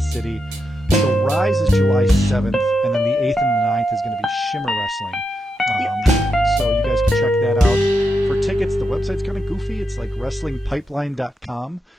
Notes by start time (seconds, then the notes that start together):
Already playing: D2 F5
0.11 closed hi-hat
0.51 closed hi-hat
0.89 G2, snare, closed hi-hat
0.94 C5
1.29 C5, closed hi-hat
1.68 G2, closed hi-hat
1.73 A#4
2.09 G1, kick, closed hi-hat, crash
2.54 C5
2.95 D5
3.37 F5
4.24 G5
4.68 A#5
5.13 G5
5.60 F#5
6.06 G#1 G5, kick, snare, closed hi-hat
6.33 F5
6.57 D5, closed hi-hat
6.84 C5
7.07 G#2, closed hi-hat
7.12 A#4
7.61 G1, kick, crash
7.65 G4